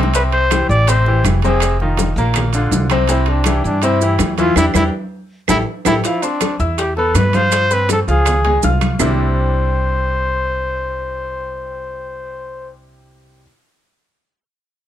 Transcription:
Already playing: C2 C3 C4 C5
0.03 low bongo
0.14 C3 C4 B4 C5, high bongo, high timbale, maracas
0.32 C5, high bongo, high conga, high timbale
0.51 E3 E4 G4, high bongo, high conga, high timbale, low timbale, claves, maracas
0.69 A1 D5, high conga, maracas
0.87 C3 C4 C5, high bongo, high conga, high timbale, maracas
1.06 E3 E4 G4, high bongo, high conga
1.24 F1, high bongo, low bongo, high conga, high timbale, low timbale, claves, maracas
1.42 C3 C4 G#4 C5, high bongo, high conga, high timbale, maracas
1.60 high bongo, high conga, high timbale, claves, maracas
1.80 D#3 D#4 F4, high bongo, high conga
1.97 high bongo, high conga, high timbale, low timbale, maracas
2.16 A#1 A#2 A#3 A#4, high conga, maracas
2.34 high bongo, high conga, low conga, high timbale, claves, maracas
2.53 D3 D4 F4, high bongo, high conga, high timbale, maracas
2.71 C2, high bongo, low bongo, high conga, low timbale, maracas
2.90 C3 C4 C5, high bongo, high conga, high timbale, claves, maracas
3.07 C3 C4 E4 C5, high bongo, high conga, high timbale, maracas
3.26 D4, high bongo, high conga, high timbale
3.44 E3 E4 G4, high bongo, high conga, high timbale, low timbale, claves, maracas
3.64 G2 D4, high conga, maracas
3.82 C3 C4 E4 C5, high bongo, high conga, high timbale, maracas
4.01 E3 E4 G4, high bongo, high conga, maracas
4.19 E2, high bongo, low bongo, high conga, high timbale, low timbale, claves, maracas
4.38 E3 E4 F4 E5, high bongo, high conga, high timbale, maracas
4.56 E2 D4 E4 G4, low bongo, high conga, high timbale, claves, maracas
4.74 E2 D4 E4 G4, low bongo, high conga, high timbale, claves, maracas
5.48 A1 E4 G4 A4, low bongo, high conga, high timbale, claves, maracas
5.85 A1 E4 G4 A4, low bongo, high conga, high timbale, claves, maracas
6.04 F3 E4 F4 F5, high bongo, high timbale, maracas
6.22 C4 D4 C5 C6, high bongo, high conga, high timbale, maracas
6.41 high bongo, high conga, high timbale, low timbale, claves, maracas
6.60 E2 E4 E5 E6, high conga, maracas
6.78 G4, high bongo, high conga, high timbale, maracas
6.96 B3 A4 B4 B5, high bongo, high conga
7.14 G2 B4, high bongo, low bongo, high conga, high timbale, low timbale, claves, maracas
7.33 F3 F4 C5 F5, high bongo, high conga, high timbale, maracas
7.52 high bongo, high conga, high timbale, claves, maracas
7.71 C4 B4 C5 C6, high bongo, high conga, maracas
7.89 A4, high bongo, high conga, high timbale, low timbale, maracas
8.08 C#2 F3 F4 G#4 F5, maracas
8.25 high bongo, high conga, low conga, high timbale, claves, maracas
8.44 G#3 G#4 G#5, high bongo, high conga, low conga, high timbale
8.63 C2 F4 F5 F6, high bongo, low bongo, high conga, low timbale, maracas
8.81 high bongo, high conga, high timbale, claves, maracas
8.99 C2 C3 G3 C4 D4 E4 C5, low bongo, low conga, low timbale, claves, maracas

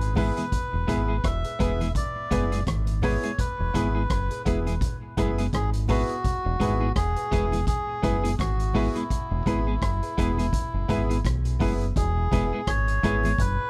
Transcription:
Already playing: G#1 B4
0.01 closed hi-hat
0.15 G#3 B3 E4 G#4 B4, kick, open hi-hat, high conga, low conga
0.37 G#3 B3 E4 G#4, closed hi-hat, high conga
0.52 kick, closed hi-hat, low conga
0.74 E1
0.87 G#1 G#3 B3 E4 G#4 B4, kick, closed hi-hat, low conga
1.08 G#3 B3 E4 G#4
1.24 E1 E5, kick, cross-stick, closed hi-hat
1.44 G#4 B4, closed hi-hat
1.59 E1 G#3 B3 E4 G#4 B4, kick, closed hi-hat
1.80 G#3 B3 E4 G#4, closed hi-hat, high conga
1.95 D5, kick, closed hi-hat, low conga
2.31 F#1 G#3 B3 E4 G#4 B4, kick, closed hi-hat, low conga
2.52 G#3 B3 E4 G#4, closed hi-hat
2.67 G#1, kick, cross-stick, closed hi-hat, high conga
2.87 closed hi-hat
3.02 G#3 B3 E4 G#4 B4 C#5, kick, open hi-hat, low conga
3.23 G#3 B3 E4 G#4, closed hi-hat
3.39 B4, kick, closed hi-hat, low conga
3.60 E1
3.74 G#1 G#3 B3 E4 G#4 B4, kick, closed hi-hat, low conga
3.95 G#3 B3 E4 G#4
4.10 F#1, kick, cross-stick, closed hi-hat
4.30 G#4 B4, closed hi-hat
4.45 E1 G#3 B3 E4 G#4 B4, kick, closed hi-hat
4.67 G#3 B3 E4 G#4, closed hi-hat, high conga
4.81 kick, closed hi-hat, low conga
5.17 F#1 G#3 B3 E4 G#4 B4, kick, closed hi-hat, low conga
5.38 G#3 B3 E4 G#4, closed hi-hat
5.53 G#1 G#4, kick, cross-stick, closed hi-hat, high conga
5.74 closed hi-hat
5.88 G#3 B3 E4 F#4 G#4 B4, kick, open hi-hat, low conga
6.09 closed hi-hat
6.24 kick, closed hi-hat, low conga
6.46 E1
6.60 G#1 G#3 B3 E4 G#4 B4, kick, closed hi-hat, low conga
6.81 G#3 B3 E4 G#4
6.96 E1 G#4, kick, cross-stick, closed hi-hat
7.16 G#4 B4, closed hi-hat
7.31 E1 G#3 B3 E4 G#4 B4, kick, closed hi-hat
7.52 G#3 B3 E4 G#4, closed hi-hat, high conga
7.67 G#4, kick, closed hi-hat, low conga
8.02 F#1 G#3 B3 E4 G#4 B4, kick, closed hi-hat, low conga
8.24 G#3 B3 E4 G#4, closed hi-hat
8.38 G#1 F#4, kick, cross-stick, closed hi-hat, high conga
8.60 closed hi-hat
8.73 G#3 B3 E4 G#4 B4, kick, open hi-hat, low conga
8.95 G#3 B3 E4 G#4, closed hi-hat
9.10 kick, closed hi-hat, low conga
9.31 E1
9.46 G#1 G#3 B3 E4 G#4 B4, kick, closed hi-hat, low conga
9.67 G#3 B3 E4 G#4
9.82 F#1, kick, cross-stick, closed hi-hat
10.03 G#4 B4, closed hi-hat
10.17 E1 G#3 B3 E4 G#4 B4, kick, closed hi-hat
10.38 G#3 B3 E4 G#4, closed hi-hat, high conga
10.53 kick, closed hi-hat, low conga
10.74 F#1
10.88 G#1 G#3 B3 E4 G#4 B4, kick, closed hi-hat, low conga
11.09 G#3 B3 E4 G#4, closed hi-hat
11.25 B1, kick, cross-stick, closed hi-hat, high conga
11.45 closed hi-hat
11.59 F#1 G#3 B3 E4 G#4 B4, kick, open hi-hat, low conga
11.81 closed hi-hat
11.96 E1 G#4, kick, closed hi-hat, low conga
12.31 E1 G#3 B3 E4 G#4 B4, kick, closed hi-hat, low conga
12.53 G#3 B3 E4 G#4
12.67 G#1 C#5, kick, cross-stick, closed hi-hat
12.88 closed hi-hat
13.03 G#1 G#3 B3 E4 G#4 B4, kick, closed hi-hat
13.24 G#3 B3 E4 G#4, closed hi-hat, high conga
13.38 F#1 B4, kick, closed hi-hat, low conga

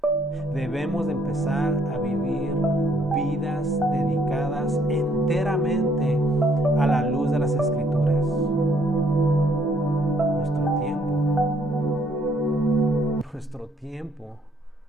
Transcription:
0.03 D3 G3 E4 B4 D5
2.64 E5
3.11 G5
3.82 A3 F#4 F#5
6.42 E5
6.65 D5
6.89 F#5
7.59 G3 E4 D5
9.49 D4
10.19 E5
10.66 G5
11.37 D3 A3 F#4 B4 F#5

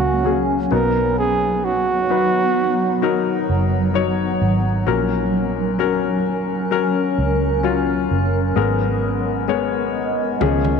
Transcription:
Already playing: C#2 F#3 A#3 C#4 F#4 A#4
0.24 F#3 C#4 G#4
0.71 B1 B2 F#3 B3 D#4 A#4
1.18 G#4
1.64 F#4
2.10 F#3 D#4 B4
3.02 F#3 D#4 A#4
3.49 F#1
3.94 F#3 D#4 C#5
4.41 G#1
4.87 A#1 A#2 F#3 C#4 A#4
5.79 F#3 C#4 A#4
6.71 F#3 C#4 A#4
7.18 C#2
7.63 F#3 C#4 F4
8.11 F#1
8.56 G#1 G#2 G#3 B3 A#4
9.48 G#3 B3 C#5
10.41 C#2 C#3 F3 C#4 G#4, high tom
10.65 high tom

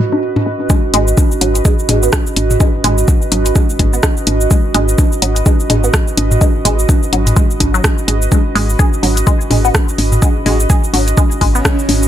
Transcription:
Already playing: F#4 B4 D#5
0.00 G#1
0.12 D#4, low bongo
0.36 mid tom, low bongo
0.46 G#1 G#4
0.60 low bongo
0.70 G#3, kick, low bongo, cabasa
0.94 G#1 G#3, closed hi-hat, low bongo
1.08 cabasa
1.17 kick, low bongo, cabasa
1.32 cabasa
1.41 G#1 F#3, closed hi-hat, low bongo
1.55 closed hi-hat, cabasa
1.65 G#3, kick, low bongo, cabasa
1.79 cabasa
1.89 G#1 G#3, closed hi-hat, mid tom, low bongo
2.03 B3, cabasa
2.13 kick, cross-stick, low bongo, cabasa
2.27 cabasa
2.36 G#1, closed hi-hat, low bongo
2.51 mid tom, cabasa
2.60 G#3, kick, low bongo, cabasa
2.84 G#1 G#3, closed hi-hat, mid tom, low bongo
2.98 cabasa
3.08 kick, low bongo, cabasa
3.22 cabasa
3.32 G#1 F#3, closed hi-hat, low bongo
3.46 closed hi-hat, cabasa
3.55 G#3, kick, low bongo, cabasa
3.70 cabasa
3.79 G#1 G#3, kick, closed hi-hat, low bongo
3.93 B3, cabasa
4.03 kick, cross-stick, low bongo, cabasa
4.17 cabasa
4.27 G#1, closed hi-hat, low bongo
4.41 cabasa
4.51 G#3, kick, low bongo, cabasa
4.74 G#1 G#3, closed hi-hat, low bongo
4.89 cabasa
4.98 kick, low bongo, cabasa
5.12 cabasa
5.22 G#1 F#3, closed hi-hat, low bongo
5.36 closed hi-hat, cabasa
5.46 G#3, kick, low bongo, cabasa
5.60 cabasa
5.70 G#1 G#3, closed hi-hat, mid tom, low bongo
5.84 B3, cabasa
5.94 kick, cross-stick, low bongo, cabasa
6.08 cabasa
6.17 G#1, closed hi-hat, low bongo
6.31 mid tom, cabasa
6.41 G#3, kick, low bongo, cabasa
6.65 G#1 G#3, closed hi-hat, mid tom, low bongo
6.79 cabasa
6.89 kick, low bongo, cabasa
7.03 cabasa
7.13 G#1 F#3, closed hi-hat, low bongo
7.27 closed hi-hat, mid tom, cabasa
7.36 G#3, kick, low bongo, cabasa
7.51 cabasa
7.60 G#1, kick, closed hi-hat, low bongo
7.74 F#3, cabasa
7.84 kick, cross-stick, low bongo, cabasa
7.98 cabasa
8.08 G#1 G#3, closed hi-hat, low bongo
8.22 cabasa
8.32 G#3, kick, low bongo, cabasa
8.55 G#1 G#3, open hi-hat, low bongo
8.70 cabasa
8.79 G#4, kick, low bongo, cabasa
8.93 cabasa
9.03 G#1 F#3, open hi-hat, low bongo
9.17 closed hi-hat, cabasa
9.27 G#3, kick, low bongo, cabasa
9.41 cabasa
9.51 G#1 G#3, mid tom, open hi-hat, low bongo
9.65 B3, cabasa
9.74 kick, cross-stick, low bongo, cabasa
9.89 cabasa
9.98 G#1, open hi-hat, low bongo
10.12 mid tom, cabasa
10.22 G#3, kick, low bongo, cabasa
10.46 G#1 G#3 F#4, mid tom, open hi-hat, low bongo
10.60 cabasa
10.70 G#4, kick, low bongo, cabasa
10.84 cabasa
10.93 G#1 F#3, open hi-hat, low bongo
11.08 closed hi-hat, cabasa
11.17 G#3, kick, low bongo, cabasa
11.31 cabasa
11.41 G#1 G#3, kick, open hi-hat, low bongo
11.55 B3 C#4, cabasa
11.65 kick, cross-stick, low bongo, cabasa
11.79 cabasa
11.89 G#1, open hi-hat, low bongo
12.03 cabasa

